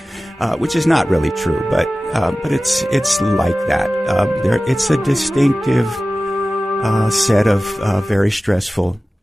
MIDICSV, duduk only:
0, 0, Header, 1, 2, 480
1, 0, Start_track
1, 0, Key_signature, -2, "minor"
1, 0, Tempo, 500000
1, 7814, End_track
2, 0, Start_track
2, 0, Title_t, "Duduk"
2, 0, Program_c, 0, 69
2, 597, Note_on_c, 0, 70, 58
2, 1002, Note_on_c, 0, 69, 69
2, 1017, Note_off_c, 0, 70, 0
2, 2062, Note_off_c, 0, 69, 0
2, 2073, Note_on_c, 0, 70, 57
2, 2398, Note_on_c, 0, 71, 67
2, 2412, Note_off_c, 0, 70, 0
2, 2580, Note_off_c, 0, 71, 0
2, 2580, Note_on_c, 0, 72, 67
2, 2916, Note_on_c, 0, 74, 68
2, 2930, Note_off_c, 0, 72, 0
2, 3294, Note_on_c, 0, 72, 75
2, 3308, Note_off_c, 0, 74, 0
2, 4330, Note_on_c, 0, 70, 65
2, 4345, Note_off_c, 0, 72, 0
2, 4532, Note_on_c, 0, 69, 64
2, 4546, Note_off_c, 0, 70, 0
2, 4693, Note_on_c, 0, 67, 63
2, 4707, Note_off_c, 0, 69, 0
2, 4833, Note_on_c, 0, 65, 60
2, 4847, Note_off_c, 0, 67, 0
2, 4967, Note_on_c, 0, 63, 55
2, 4982, Note_off_c, 0, 65, 0
2, 5100, Note_on_c, 0, 65, 59
2, 5114, Note_off_c, 0, 63, 0
2, 5236, Note_on_c, 0, 67, 61
2, 5251, Note_off_c, 0, 65, 0
2, 5389, Note_on_c, 0, 69, 66
2, 5404, Note_off_c, 0, 67, 0
2, 5562, Note_on_c, 0, 68, 74
2, 5577, Note_off_c, 0, 69, 0
2, 5735, Note_off_c, 0, 68, 0
2, 5735, Note_on_c, 0, 67, 74
2, 7814, Note_off_c, 0, 67, 0
2, 7814, End_track
0, 0, End_of_file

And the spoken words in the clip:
uh, which is not really true, but uh, but it's it's like that. Uh, there, it's a distinctive uh, set of uh, very stressful